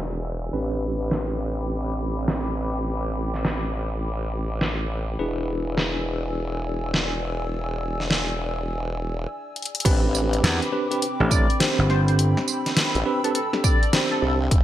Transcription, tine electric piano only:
Already playing: D4 E4 G#4 B4
0.53 C4 D4 G4 B4
5.19 D4 E4 G#4 B4
9.85 C4 D4 G4 B4
10.72 C4 D4 G4 B4
10.91 C4 D4 G4 B4
11.20 C4 D4 G4 A4
11.60 C4 D4 G4 C5
13.06 C4 D4 G4 B4
13.24 C4 D4 G4 B4
13.53 C4 D4 G4 A4
13.93 C4 D4 G4 C5

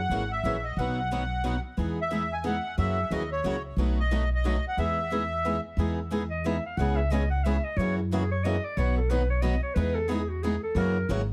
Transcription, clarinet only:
6.30 D#5
6.45 E5
6.66 F5
6.77 F#5
6.96 E5
7.11 D#5
7.30 F#5
7.44 E5
7.64 D#5
7.77 C#5
7.98 E4
8.13 G#4
8.32 C#5
8.44 D#5
8.65 D5
8.78 C#5
8.97 A4
9.10 B4
9.30 C#5
9.42 D#5
9.63 C#5
9.74 B4
9.95 A4
10.09 G#4
10.29 F#4
10.43 G#4
10.63 A4
10.78 A#4

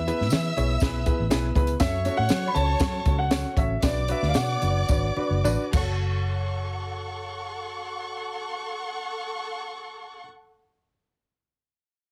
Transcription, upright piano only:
0.07 B3 E4 G#4 B4
0.32 B3 E4 G#4 B4
0.57 B3 E4 G#4 C#5
0.82 B3 E4 G#4 B4
1.06 B3 E4 G#4 B4
1.31 B3 E4 G#4 B4
1.55 B3 E4 G#4 B4
1.81 C#4 F#4 A4 C#5
2.05 C#4 F#4 A4 C#5
2.30 C#4 F#4 A4 C#5
2.55 C#4 F#4 A4 C#5
2.81 C#4 F#4 A4 C#5
3.07 C#4 F#4 A4 C#5
3.31 C#4 F#4 A4 C#5
3.57 C#4 F#4 A4 C#5
3.83 D4 F#4 B4 D5
4.09 D4 F#4 B4 D5
4.35 D4 F#4 C#5
4.62 D4 F#4 B4 D5
4.89 D4 F#4 B4 C#5
5.17 D4 F#4 B4 D5
5.44 D4 F#4 B4 D5
5.72 F#4 A4 C#5

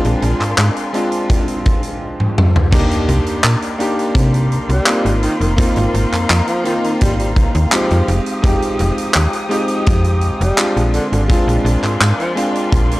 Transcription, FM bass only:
0.05 A#1
0.23 A#1
0.41 G#2
0.58 G#2
2.73 C2
3.08 C2
3.44 A#2
4.15 C3
4.69 C2
5.05 G#1
5.40 F1
5.77 G#1
5.94 G#1
6.13 F2
6.30 F2
7.02 G#1
7.36 C2
7.55 D#2
7.91 F2
8.08 F1
8.44 F1
8.80 F1
9.16 D#2
9.87 F2
10.41 F1
10.77 A#1
11.12 G#1
11.30 A#1
11.48 A#1
11.65 A#1
11.83 G#2
12.01 G#2
12.73 A#1

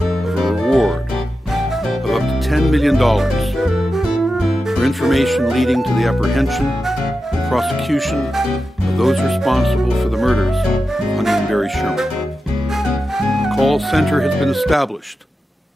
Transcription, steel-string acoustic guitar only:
0.00 F3 C4 D#4 A4
0.36 F3 C4 D#4 A4
0.57 C4 D#4 A4
0.72 D3 F3 A#3 D4 G4
1.09 D3 F3 A#3 D4 G4
1.46 D3 F3 A#3 D4 G4
1.84 D3 F3 A#3 D4 G4
2.06 A#3 D4 G4
2.20 C3 G3 A#3 E4 G4
2.56 C3 G3 A#3 E4 G4
2.94 C3 G3 A#3 E4 G4
3.30 C3 G3 A#3 E4 G4
3.53 A#3 E4 G4
3.67 F3 C4 E4 A4
4.03 F3 C4 E4 A4
4.40 F3 C4 E4 A4
4.75 F3 C4 E4 A4
4.99 C4 E4 A4
5.12 E3 B3 D4 G#4
5.50 E3 B3 D4 G#4
5.87 E3 B3 D4 G#4
6.23 E3 B3 D4 G#4
6.45 B3 D4 G#4
6.59 C#3 E3 A3 C#4 G#4
6.96 C#3 E3 A3 C#4 G#4
7.33 C#3 E3 A3 C#4 G#4
7.70 C#3 E3 A3 C#4 G#4
8.07 C#3 E3 B3 C#4 G4
8.44 C#3 E3 B3 C#4 G4
8.80 C#3 E3 A#3 C#4 F#4
9.17 C#3 E3 A#3 C#4 F#4
9.54 B2 F#3 A3 D4 F#4
9.90 B2 F#3 A3 D4 F#4
10.27 B2 F#3 A3 D4 F#4
10.64 B2 F#3 A3 D4 F#4
11.01 D#3 F#3 C4 D#4 G#4
11.37 D#3 F#3 C4 D#4 G#4
11.74 D#3 F#3 C4 D#4 G#4
12.10 D#3 F#3 C4 D#4 G#4
12.47 C#3 E3 B3 C#4 G#4
12.85 C#3 E3 B3 C#4 G#4
13.22 C#3 E3 B3 C#4 G#4
13.57 C#3 E3 B3 C#4 G#4
13.94 C#3 E3 A#3 C#4 F#4
14.31 C#3 E3 A#3 C#4 F#4
14.67 C#3 E3 A#3 C#4 F#4

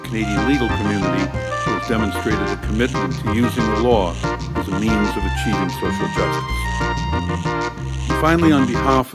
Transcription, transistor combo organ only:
0.36 C4 D#4 G4
0.69 C4 D#4 G4
0.85 C4 D#4 G4
1.02 C4 D#4 F4
1.66 D4 F4 A#4
1.99 D4 F4 A#4
2.15 D4 F4 A#4
2.31 D4 F4 G4
2.94 D#4 G4 C5
3.26 D#4 G4 C5
3.43 D#4 G4 D#5
3.58 D#4 G4 C5
4.23 D4 F4 A#4
4.55 D4 F4 A#4
4.72 D4 F4 A#4
4.87 D4 F4 A#4
5.52 D#4 G4 C5
5.85 D#4 G4 C5
6.00 D#4 G4 D5
6.16 D#4 G4 A#4
6.80 D4 F4 A#4
7.12 D4 F4 A#4
7.29 D4 F4 A#4
7.45 D4 F4 A#4
8.10 D#4 G4 C5
8.42 D#4 G4 C5
8.58 D#4 G4 C5
8.74 D#4 G4 C5

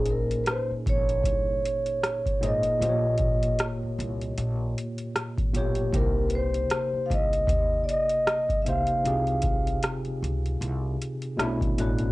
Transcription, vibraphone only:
Already playing: G#4
0.10 A#4
0.44 B4
0.52 C5
0.89 C#5
2.46 D#5
5.57 G4
5.96 A#4
6.29 B4
6.35 C5
7.06 F5
7.13 D#5
7.84 D5
7.91 D#5
8.62 E5
8.69 F5
11.80 F#4

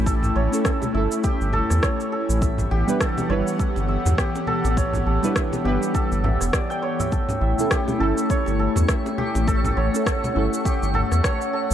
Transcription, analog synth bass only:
Already playing: A1
0.36 A1
0.94 G1
1.41 G1
1.71 E2
2.29 A1
2.71 A1
3.30 G1
3.76 G1
4.06 E2
4.64 A1
5.06 A1
5.65 G1
6.11 G1
6.24 A1
6.41 E1
7.41 A1
8.00 G1
8.47 G1
8.76 E2
9.35 A1
9.77 A1
10.36 G1
10.82 G1
11.12 E2

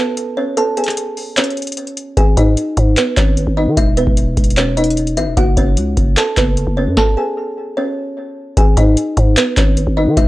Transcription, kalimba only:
Already playing: B3 B4
0.37 C#4 C#5
0.57 A4 A5
0.77 G#4 G#5
1.37 C#4 C#5
2.17 G#4 G#5
2.37 D#4 D#5
2.97 B3 B4
3.17 C#4 C#5
3.57 D#4 D#5
3.77 E4 E5
3.97 B3 B4
4.57 C#4 C#5
4.77 D#4 D#5
5.17 E4 E5
5.37 F#4 F#5
5.57 C#4 C#5
6.17 A4 A5
6.37 B3 B4
6.77 C#4 C#5
6.97 A4 A5
7.17 G#4 G#5
7.77 C#4 C#5
8.57 G#4 G#5
8.77 D#4 D#5
9.37 B3 B4
9.57 C#4 C#5
9.97 D#4 D#5
10.17 E4 E5

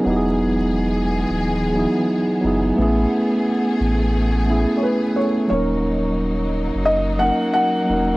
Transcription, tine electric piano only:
0.04 F#3 B3 D#4
0.08 E4 G4
0.16 G#4
1.73 F#3 B3 D#4
1.77 E4 G#4
2.41 F#3 B3 D#4
2.46 E4 G#4
2.76 A3 B3 C#4
2.81 E4 G#4
4.45 A3 B3 C#4
4.50 E4 G#4
5.15 A3 B3 C#4
5.20 E4 A4
5.48 F#3 A#3 C#4
5.53 D#4 A#4
7.18 F#3 A#3 C#4
7.23 D#4 A#4
7.84 F#3 A#3 C#4
7.89 D#4 A#4

